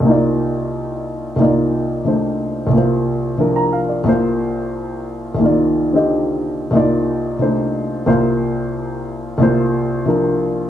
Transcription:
0.00 1.35 C2 soft
0.00 1.36 C3 soft
0.05 1.37 A#3 soft
0.05 1.38 D#4 soft
0.05 1.39 F4 soft
0.11 1.40 D5 soft
1.36 2.65 C2 soft
1.36 2.03 C3 soft
1.36 2.70 A#3 soft
1.36 2.73 D#4 soft
1.41 2.74 F4 soft
1.41 2.74 D5 soft
2.04 2.68 C3 soft
2.04 2.73 A3 soft
2.04 2.73 D4 soft
2.04 2.74 C5 soft
2.67 4.03 C2 soft
2.67 3.36 C3 soft
2.72 4.05 A#3 soft
2.72 4.06 F4 soft
2.78 4.07 C5 soft
3.38 4.03 C3 soft
3.38 4.06 F3 soft
3.38 4.06 D4 soft
3.38 4.07 A#4 soft
3.56 3.79 A#5 soft
3.73 3.98 F5 soft
3.89 4.13 D5 soft
4.04 5.33 C2 soft
4.04 5.35 C3 soft
4.04 5.37 A#3 soft
4.04 5.41 F4 soft
4.09 5.41 C5 soft
5.35 6.69 C2 soft
5.35 6.71 C3 soft
5.39 6.74 D#3 soft
5.39 6.72 A#3 soft
5.43 5.93 F4 soft
5.43 6.75 D5 soft
5.93 6.72 D3 soft
5.93 6.72 C4 soft
5.93 6.73 F4 soft
5.93 6.73 G4 soft
5.93 6.74 D#5 soft
6.71 8.05 C2 soft
6.71 7.37 C3 soft
6.71 8.05 A#3 soft
6.71 8.08 D#4 soft
6.75 8.06 F4 soft
6.75 8.09 D5 medium
7.39 8.05 C3 soft
7.39 8.07 A3 soft
7.39 8.08 D4 soft
7.39 8.06 C5 soft
8.06 9.36 C2 soft
8.06 9.37 C3 soft
8.06 9.39 A#3 soft
8.06 9.40 F4 soft
8.06 9.41 C5 medium
9.38 10.69 C2 soft
9.38 10.04 C3 soft
9.38 10.69 A#3 soft
9.38 10.69 F4 soft
9.43 10.69 C5 medium
10.05 10.69 C3 soft
10.05 10.69 F3 soft
10.05 10.69 D4 soft
10.05 10.69 A#4 soft

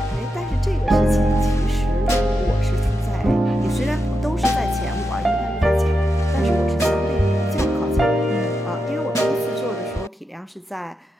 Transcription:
0.00 0.89 A#3 soft
0.00 0.89 C4 soft
0.00 0.90 D#4 soft
0.00 0.92 F4 soft
0.00 0.91 A#4 soft
0.00 0.91 D#5 soft
0.00 0.93 G5 medium
0.00 0.91 A#5 medium
0.11 0.48 A#1 soft
0.51 0.87 F#1 soft
0.88 2.43 F1 medium
0.88 3.22 G#3 soft
0.88 3.24 C4 soft
0.88 3.26 D#4 soft
0.88 2.10 G#4 soft
0.88 2.10 G#5 medium
0.88 brush sweep soft
0.93 2.10 C5 soft
0.93 3.23 D#5 soft
2.08 3.24 G#4 soft
2.08 3.23 C5 soft
2.08 3.22 F5 soft
2.08 brush sweep soft
2.08 snare soft
2.08 hi-hat pedal soft
2.47 2.83 G#1 soft
2.86 3.22 A1 medium
3.24 5.58 A#1 medium
3.24 5.61 G#3 soft
3.24 5.62 C4 soft
3.24 5.62 D4 soft
3.24 brush sweep soft
3.29 5.63 F4 soft
4.43 5.20 G5 medium
4.43 brush sweep soft
4.43 snare soft
4.43 hi-hat pedal soft
5.25 5.63 F5 medium
5.61 7.15 D#2 medium
5.61 6.83 G4 soft
5.61 6.83 A#4 soft
5.61 6.83 D5 medium
5.61 brush sweep soft
6.38 10.07 G3 soft
6.38 10.07 A#3 soft
6.49 10.07 F4 soft
6.80 7.95 D#5 medium
6.80 brush sweep soft
6.80 snare soft
6.80 hi-hat pedal soft
6.84 7.60 G4 soft
6.84 8.00 A#4 medium
7.19 7.55 G2 soft
7.58 7.95 D2 medium
7.58 10.07 C4 soft
7.58 10.07 D#4 soft
7.58 9.18 G4 soft
7.58 snare soft
7.97 9.91 A#2 medium
7.97 9.20 F5 medium
7.97 brush sweep soft
8.02 9.18 A#4 soft
8.02 10.07 D5 medium
9.15 10.07 D#5 medium
9.15 brush sweep soft
9.15 snare soft
9.15 hi-hat pedal soft
9.19 10.07 G4 soft
9.19 10.07 A#4 soft
9.96 muted upright bass stroke soft

